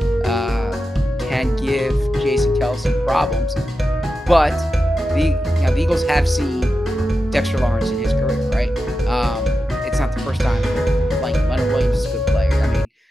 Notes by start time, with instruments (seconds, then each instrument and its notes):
Already playing: upright bass F#2
0.00 soft synth lead A#4, kick, closed hi-hat
0.24 upright bass F#2, steel pan A#3 C#4 F#4, soft synth lead F#4, cross-stick, closed hi-hat
0.36 closed hi-hat
0.48 upright bass F#2, steel pan A#3 C#4 F#4, soft synth lead A#4, kick, closed hi-hat
0.72 steel pan A#3 C#4 F#4, soft synth lead C#5, closed hi-hat
0.84 closed hi-hat
0.95 upright bass B1, kick, closed hi-hat
1.19 steel pan B3 D#4 F#4, soft synth lead B4, cross-stick, closed hi-hat
1.32 upright bass B1, steel pan B3 D#4 F#4, closed hi-hat
1.43 soft synth lead A4, kick, closed hi-hat
1.67 upright bass B1, steel pan B3 D#4 F#4, soft synth lead G#4, closed hi-hat
1.79 cross-stick, closed hi-hat
1.90 kick, closed hi-hat
2.14 upright bass B1, steel pan B3 D#4 F#4, soft synth lead G#4, cross-stick, closed hi-hat
2.26 closed hi-hat
2.38 upright bass A1, steel pan B3 D#4 F#4, kick, closed hi-hat
2.61 steel pan B3 D#4 F#4, closed hi-hat
2.73 cross-stick, closed hi-hat
2.84 upright bass B1, soft synth lead B4, kick, closed hi-hat, cowbell
3.08 steel pan B3 D#4 F#4, soft synth lead C#5, cross-stick, closed hi-hat
3.21 upright bass B1, steel pan B3 D#4 F#4, closed hi-hat
3.32 kick, closed hi-hat, cowbell
3.56 upright bass B1, steel pan B3 D#4 F#4, closed hi-hat
3.68 cross-stick, closed hi-hat
3.79 soft synth lead D#5, kick, closed hi-hat, cowbell
4.03 upright bass B1, steel pan B3 D#4 F#4, soft synth lead G#5, cross-stick, closed hi-hat
4.15 closed hi-hat
4.26 upright bass D#2, steel pan B3 D#4 F#4, soft synth lead F#5, kick, closed hi-hat, cowbell
4.49 steel pan B3 D#4 F#4, soft synth lead E5, closed hi-hat
4.62 closed hi-hat
4.73 upright bass E2, kick, closed hi-hat, cowbell
4.97 steel pan B3 E4 G#4, soft synth lead D#5, cross-stick, closed hi-hat
5.09 upright bass E2, steel pan B3 E4 G#4, closed hi-hat
5.21 kick, closed hi-hat, cowbell
5.44 upright bass E2, steel pan B3 E4 G#4, closed hi-hat
5.56 cross-stick, closed hi-hat
5.67 soft synth lead B4, kick, closed hi-hat, cowbell
5.77 soft synth lead B4
5.84 soft synth lead B4
5.90 upright bass E2, steel pan B3 E4 G#4, soft synth lead B4, cross-stick, closed hi-hat
6.00 soft synth lead B4, closed hi-hat
6.07 soft synth lead B4
6.13 upright bass E2, steel pan B3 E4 G#4, soft synth lead B4, kick, closed hi-hat, cowbell
6.21 soft synth lead B4
6.39 steel pan B3 E4 G#4, soft synth lead F#4, closed hi-hat
6.51 closed hi-hat
6.62 upright bass F#2, soft synth lead G#4, kick, closed hi-hat, cowbell
6.86 steel pan A3 C#4 F#4, soft synth lead A4, cross-stick, closed hi-hat
6.98 upright bass F#2, steel pan A3 C#4 F#4, closed hi-hat
7.10 kick, closed hi-hat, cowbell
7.33 upright bass F#2, steel pan A3 C#4 F#4, soft synth lead C#5, closed hi-hat
7.46 cross-stick, closed hi-hat
7.57 soft synth lead C#5, kick, closed hi-hat, cowbell
7.81 upright bass F#2, steel pan A3 C#4 F#4, soft synth lead A4, cross-stick, closed hi-hat
7.94 closed hi-hat
8.04 upright bass C#2, steel pan A3 C#4 F#4, soft synth lead C#5, kick, closed hi-hat, cowbell
8.29 steel pan A3 C#4 F#4, soft synth lead B4, closed hi-hat
8.41 closed hi-hat
8.52 upright bass B1, kick, closed hi-hat, cowbell
8.76 steel pan B3 D#4 F#4, soft synth lead A4, cross-stick, closed hi-hat
8.87 upright bass B1, steel pan B3 D#4 F#4, closed hi-hat
8.99 soft synth lead B4, kick, closed hi-hat, cowbell
9.23 upright bass B1, steel pan B3 D#4 F#4, soft synth lead C#5, closed hi-hat
9.35 cross-stick, closed hi-hat
9.46 kick, closed hi-hat, cowbell
9.69 upright bass B1, steel pan B3 D#4 F#4, soft synth lead D#5, cross-stick, closed hi-hat
9.81 closed hi-hat
9.93 upright bass A1, steel pan B3 D#4 F#4, kick, closed hi-hat, cowbell
10.16 steel pan B3 D#4 F#4, snare
10.29 floor tom
10.40 upright bass G#1, soft synth lead B4, kick, crash, cowbell
10.63 steel pan B3 D#4 G#4, soft synth lead B4, cross-stick, closed hi-hat, cowbell
10.75 upright bass D#2, steel pan B3 D#4 G#4, closed hi-hat
10.87 kick, closed hi-hat, cowbell
11.10 upright bass D#2, steel pan B3 D#4 G#4, soft synth lead C#5, cross-stick, closed hi-hat
11.23 closed hi-hat
11.34 soft synth lead D#5, kick, closed hi-hat, cowbell
11.57 upright bass G#1, steel pan B3 D#4 G#4, soft synth lead B4, cross-stick, closed hi-hat
11.69 steel pan B3 D#4 G#4, closed hi-hat
11.80 kick, closed hi-hat, cowbell
11.93 upright bass B1
12.04 soft synth lead C#5, closed hi-hat
12.16 closed hi-hat
12.27 upright bass C#2, kick, closed hi-hat, cowbell
12.51 steel pan C#4 D#4 G#4, cross-stick, closed hi-hat, cowbell
12.63 upright bass G#1, steel pan C#4 D#4 G#4, closed hi-hat
12.74 kick, closed hi-hat, cowbell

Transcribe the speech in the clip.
uh, can give Jason Kelce problems. But the you know the Eagles have seen Dexter Lawrence in his career, right? Um, it's not the first time they're playing him. Leonard Williams is a good player. I mean,